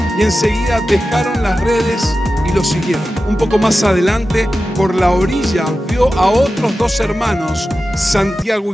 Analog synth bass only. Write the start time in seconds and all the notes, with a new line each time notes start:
0.21 D#2
0.44 D#2
0.67 D#2
0.89 D#2
1.12 D#2
1.35 D#2
1.57 D#2
1.80 D#2
2.03 D#3
2.37 D#2
2.48 D#2
2.71 D#2
2.94 D#3
3.17 D#2
3.39 D#3
3.62 D#2
3.85 D#2
4.07 D#2
4.30 D#2
4.53 D#2
4.76 D#2
4.98 D#2
5.21 D#2
5.44 D#2
5.67 D#3
6.01 D#2
6.12 D#2
6.35 D#2
6.57 D#3
6.80 D#2
7.03 D#3
7.26 D#2
7.48 D#2
7.71 D#2
7.94 D#2
8.16 D#2
8.39 D#2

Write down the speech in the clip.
Y enseguida dejaron las redes y lo siguieron. Un poco más adelante, por la orilla, vio a otros dos hermanos, Santiago